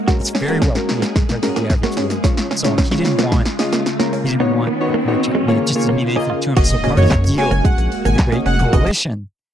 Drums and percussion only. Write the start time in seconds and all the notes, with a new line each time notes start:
0.08 kick, snare, shaker
0.21 closed hi-hat, shaker
0.35 snare, open hi-hat, shaker
0.48 closed hi-hat, shaker
0.62 kick, snare, shaker
0.75 snare, closed hi-hat, shaker
0.89 snare, open hi-hat, shaker
1.02 snare, closed hi-hat, shaker
1.16 kick, snare, shaker
1.29 snare, closed hi-hat, shaker
1.43 snare, open hi-hat, shaker
1.56 snare, closed hi-hat, shaker
1.70 kick, snare, shaker
1.83 snare, closed hi-hat, shaker
1.97 snare, open hi-hat, shaker
2.10 snare, closed hi-hat, shaker
2.24 kick, snare, shaker
2.37 snare, closed hi-hat, shaker
2.51 snare, open hi-hat, shaker
2.64 snare, closed hi-hat, shaker
2.78 kick, snare, shaker
2.91 snare, closed hi-hat, shaker
3.05 snare, open hi-hat, shaker
3.19 snare, closed hi-hat, shaker
3.32 kick, snare, shaker
3.45 snare, closed hi-hat, shaker
3.59 snare, open hi-hat, shaker
3.73 snare, closed hi-hat, shaker
3.86 snare, shaker
4.00 snare, closed hi-hat, shaker
4.13 open hi-hat, shaker
4.27 closed hi-hat, shaker
6.57 kick, closed hi-hat, crash, shaker
6.70 closed hi-hat, shaker
6.84 open hi-hat, shaker
6.97 closed hi-hat, shaker
7.10 kick, snare, clap, closed hi-hat, shaker
7.24 closed hi-hat, shaker
7.38 open hi-hat, shaker
7.51 closed hi-hat, shaker
7.65 kick, closed hi-hat, shaker
7.78 closed hi-hat, shaker
7.92 open hi-hat, shaker
8.05 closed hi-hat, shaker
8.18 kick, snare, clap, closed hi-hat, shaker
8.32 closed hi-hat, shaker
8.46 open hi-hat, shaker
8.59 closed hi-hat, shaker
8.73 kick, closed hi-hat, shaker
8.87 closed hi-hat, shaker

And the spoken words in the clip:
it's very well paid compared to the average wage. So on. He didn't want he didn't want the card check. I mean, it just didn't mean anything to him. So part of the deal for the Great Coalition